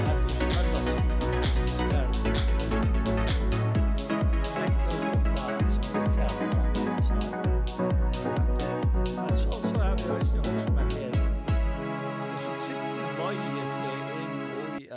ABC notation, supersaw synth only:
X:1
M:4/4
L:1/16
Q:1/4=130
K:C#m
V:1 name="Supersaw synth"
[F,B,DBd]3 [F,B,DBc] z [F,B,DBc] z [F,B,DBd] [F,B,DBf] [F,B,DBd]2 [F,B,DBg]2 [F,B,DBd]2 [F,B,DBf] | [F,A,CAc]3 [F,A,CAB] z [F,A,CAB] z [F,A,CAc] [F,A,CAd] [F,A,CAc]2 [F,A,CAd] [F,A,CB] z [F,A,CAd]2 | [G,CEce]3 [G,CEcd] z [G,CEcd] z [G,CEce] [CEcf] [G,CEce]2 [G,CEcg]2 [G,CEce]2 [G,CEcf] | [F,B,DGd]3 [F,B,DGc] z [F,B,DGc] z [F,B,DGd] [F,B,DGf] [F,B,DGd]2 [F,B,DGg]2 [F,B,DGd]2 [F,B,DGf] |
[F,B,DBd]3 [F,B,DBc] z [F,B,DBc] z [F,B,DBd] [F,B,Df] [F,B,DBd]2 [F,B,DBg]2 [F,B,DBd]2 [F,B,DBf] | [F,A,CAc]3 [F,A,CAB] z [F,A,CAB] z [F,A,CAc] [F,A,CAd] [F,A,CAc]2 [F,A,CAd] [F,A,CAB] z [F,A,CAd]2 | [G,CEce] z2 [G,CEce]12- [G,CEce]- | [G,CEce]16 |]